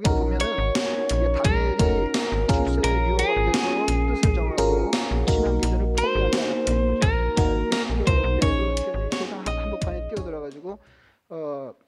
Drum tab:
HH |x-x-x-x-x-x-x-x-|x-x-x-x-x-x-x-x-|x-x-x-x-x-x-x-x-|x-x-x-x-x-x-x-x-|
SD |----o-------o---|----o-------o---|----o-------o---|----o-------o---|
T1 |----------------|----------------|----------------|-------------o--|
T2 |----------------|----------------|----------------|--------------o-|
FT |----------------|----------------|----------------|---------------o|
BD |o-------o-o---o-|--------o-----o-|--------o-o---o-|o-------o-o-----|